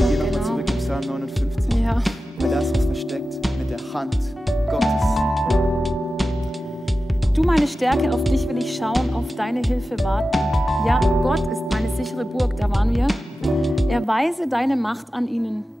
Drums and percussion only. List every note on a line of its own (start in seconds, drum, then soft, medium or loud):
0.33 closed hi-hat medium
0.67 snare loud
0.67 snare medium
0.67 closed hi-hat loud
1.02 closed hi-hat medium
1.36 kick medium
1.36 closed hi-hat medium
1.58 kick medium
1.71 kick loud
1.71 closed hi-hat medium
1.92 kick medium
2.05 snare loud
2.05 snare medium
2.05 closed hi-hat medium
2.40 closed hi-hat medium
2.61 closed hi-hat medium
2.74 kick loud
2.74 closed hi-hat medium
3.09 closed hi-hat medium
3.44 snare loud
3.44 snare medium
3.44 closed hi-hat medium
3.78 closed hi-hat medium
4.12 kick medium
4.12 closed hi-hat medium
4.47 kick loud
4.47 closed hi-hat medium
4.81 snare loud
4.81 snare medium
4.81 closed hi-hat medium
5.02 kick medium
5.16 closed hi-hat medium
5.37 closed hi-hat medium
5.50 kick loud
5.50 closed hi-hat medium
5.85 closed hi-hat medium
6.19 snare loud
6.19 snare medium
6.19 closed hi-hat loud
6.54 closed hi-hat medium
6.88 kick medium
6.88 closed hi-hat loud
7.10 kick loud
7.22 kick loud
7.22 closed hi-hat medium
7.43 kick loud
7.57 snare loud
7.57 snare medium
7.57 closed hi-hat medium
7.92 closed hi-hat medium
8.12 closed hi-hat medium
8.26 kick loud
8.26 closed hi-hat medium
8.61 closed hi-hat medium
8.95 snare loud
8.95 closed hi-hat loud
9.30 closed hi-hat medium
9.64 kick medium
9.64 closed hi-hat loud
9.98 kick loud
9.98 closed hi-hat medium
10.33 snare loud
10.33 snare medium
10.33 closed hi-hat medium
10.54 kick medium
10.54 closed hi-hat soft
10.68 open hi-hat soft
10.89 kick medium
11.02 kick loud
11.02 closed hi-hat medium
11.37 closed hi-hat medium
11.71 snare loud
11.71 snare medium
11.71 closed hi-hat loud
12.06 closed hi-hat medium
12.40 kick loud
12.40 closed hi-hat medium
12.62 kick medium
12.74 kick loud
12.74 closed hi-hat medium
12.95 kick medium
13.09 snare loud
13.09 snare medium
13.09 closed hi-hat medium
13.44 closed hi-hat medium
13.64 closed hi-hat medium
13.78 kick loud
13.78 closed hi-hat medium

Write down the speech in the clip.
Wir gehen nochmal genau. zurück im Psalm 59. Ja. Weil da ist was versteckt mit der Hand Gottes. Mhm. Du meine Stärke, auf dich will ich schauen, auf deine Hilfe warten. Ja, Gott ist meine sichere Burg, da waren wir. Erweise deine Macht an ihnen.